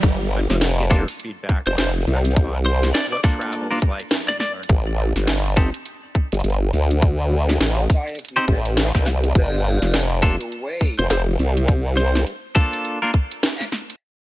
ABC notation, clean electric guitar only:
X:1
M:4/4
L:1/16
Q:"Swing 16ths" 1/4=103
K:Gm
V:1 name="Clean electric guitar"
z6 [B,DFA] z8 z | z6 [B,DFA]3 [B,DFB] z6 | z6 [CEGA] z8 z | z8 z [CEGc] z6 |
z6 [B,DFA] z8 z | z6 [B,DFA]3 [B,DFB] z6 |]